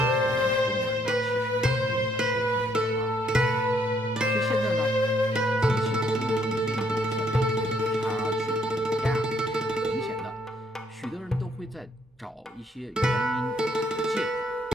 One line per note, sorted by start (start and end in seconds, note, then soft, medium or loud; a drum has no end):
0.00 11.44 A2 medium
0.00 0.69 G4 medium
0.00 0.69 A4 medium
0.00 0.76 C5 loud
0.00 1.09 C5 loud
0.00 1.14 C5 loud
0.00 0.86 D5 medium
0.81 1.10 C5 medium
1.08 1.69 B4 medium
1.08 1.65 B4 medium
1.08 1.67 B4 medium
1.08 darbuka tek medium
1.63 2.25 C5 medium
1.63 2.22 C5 medium
1.63 2.25 C5 medium
1.63 darbuka dum medium
2.19 3.30 B4 medium
2.19 2.34 C5 medium
2.23 2.81 B4 medium
2.34 2.79 B4 medium
2.75 3.28 A4 medium
2.75 3.31 A4 medium
2.80 3.36 A4 medium
3.28 4.46 A4 medium
3.34 4.20 B4 medium
3.34 4.27 B4 medium
3.34 3.91 B4 medium
3.34 darbuka dum medium
4.16 5.15 D5 medium
4.21 5.41 C5 medium
4.21 5.66 C5 medium
4.21 5.31 C5 medium
4.21 darbuka ka soft
4.50 darbuka tek medium
5.34 5.63 B4 medium
5.34 6.46 B4 medium
5.62 5.69 A4 medium
5.62 10.19 A4 medium
5.62 9.83 A4 medium
5.62 darbuka dum medium
5.70 5.77 A4 medium
5.77 5.86 A4 medium
5.86 5.94 A4 medium
5.94 6.02 A4 medium
6.02 6.08 A4 medium
6.08 6.15 A4 medium
6.15 6.21 A4 medium
6.21 6.28 A4 medium
6.21 darbuka ka soft
6.29 6.36 A4 soft
6.37 6.42 A4 medium
6.43 6.51 A4 soft
6.51 6.57 A4 medium
6.57 6.67 A4 soft
6.67 6.73 A4 medium
6.74 6.80 A4 soft
6.78 6.89 A4 medium
6.78 darbuka tek medium
6.90 6.96 A4 soft
6.97 7.04 A4 medium
7.04 7.11 A4 soft
7.12 7.18 A4 medium
7.18 7.27 A4 soft
7.27 7.33 A4 medium
7.33 7.41 A4 soft
7.33 darbuka dum medium
7.42 7.49 A4 medium
7.49 7.57 A4 soft
7.57 7.64 A4 soft
7.65 7.71 A4 soft
7.71 7.79 A4 medium
7.79 7.85 A4 soft
7.86 7.94 A4 soft
7.92 8.02 A4 soft
7.92 darbuka ka soft
8.03 8.10 A4 medium
8.10 8.18 A4 soft
8.19 8.24 A4 soft
8.25 8.32 A4 soft
8.32 8.39 A4 medium
8.40 8.48 A4 soft
8.48 8.55 A4 soft
8.56 8.63 A4 soft
8.63 8.70 A4 soft
8.70 8.77 A4 soft
8.77 8.85 A4 medium
8.85 8.91 A4 medium
8.92 8.98 A4 medium
8.99 9.05 A4 soft
9.05 9.14 A4 medium
9.05 darbuka dum medium
9.15 9.23 A4 soft
9.24 9.31 A4 medium
9.31 9.38 A4 medium
9.39 9.46 A4 medium
9.47 9.54 A4 medium
9.54 9.61 A4 medium
9.61 9.69 A4 medium
9.69 9.76 A4 medium
9.76 9.84 A4 medium
9.82 11.02 A4 medium
9.82 9.93 B4 medium
9.91 10.01 A4 medium
9.91 darbuka ka soft
9.99 10.11 G4 medium
10.09 10.18 A4 medium
10.19 darbuka tek soft
10.47 darbuka ka medium
10.75 darbuka tek medium
11.04 darbuka ka medium
11.31 darbuka dum medium
12.46 darbuka tek medium
12.96 13.58 A4 medium
13.01 13.60 B4 medium
13.01 14.14 B4 medium
13.01 darbuka dum medium
13.58 14.17 A4 medium
13.58 13.66 A4 medium
13.67 13.74 A4 medium
13.75 13.82 A4 medium
13.82 13.90 A4 medium
13.91 13.98 A4 medium
13.99 14.04 A4 medium
14.04 14.71 A4 medium
14.15 14.73 B4 medium